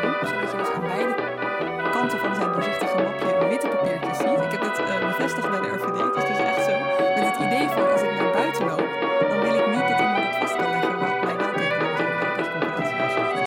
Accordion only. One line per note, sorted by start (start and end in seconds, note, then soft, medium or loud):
0.00 0.22 B4 medium
0.24 0.50 B4 medium
0.49 0.51 C#5 medium
0.54 0.61 B4 medium
0.62 0.78 A#4 medium
0.80 0.86 G4 medium
0.86 0.94 A#4 medium
0.96 1.20 G4 medium
1.21 1.28 B4 medium
1.27 1.35 C#5 medium
1.38 1.60 B4 medium
1.61 1.69 B4 medium
1.66 1.76 D5 soft
1.77 2.40 B4 loud
2.57 2.79 C#5 medium
2.83 3.00 D5 medium
2.99 3.40 C#5 medium
3.39 3.77 A#4 medium
3.77 3.81 D5 medium
3.85 4.04 C#5 medium
4.05 4.20 D5 medium
4.21 4.27 D5 medium
4.28 4.35 D5 medium
4.38 5.83 B4 medium
6.16 6.55 C#5 loud
6.57 6.97 C#5 medium
6.98 7.37 C#5 medium
7.41 7.68 C#5 medium
7.71 7.79 C#5 medium
7.78 7.83 B4 medium
7.78 7.87 C#5 medium
7.85 7.95 B4 medium
7.94 8.34 A#4 medium
8.35 8.58 A#4 medium
8.60 8.68 G4 medium
8.79 9.17 A#4 medium
9.18 9.55 A#4 medium
9.57 9.74 A#4 medium
9.75 10.17 B4 medium
10.16 10.58 E5 medium
10.57 10.96 B4 medium
10.99 11.27 B4 medium
11.27 11.36 C#5 medium
11.37 11.53 B4 medium
11.53 11.69 G4 medium
11.69 11.84 B4 medium
11.82 11.95 A#4 medium
11.95 12.35 B4 medium
12.37 12.79 B4 medium
12.79 13.34 E5 medium
13.36 13.46 C#5 medium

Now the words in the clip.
om, zodat je dus aan beide kanten van zijn doorzichtige mapje witte papiertjes ziet. Ik heb dit uh, bevestigd bij de RVD. Het is dus echt zo. Met het idee van als ik naar buiten loop, dan wil ik niet dat iemand het vast kan leggen wat mijn aantekeningen zijn bij de persconferentie. Hij is een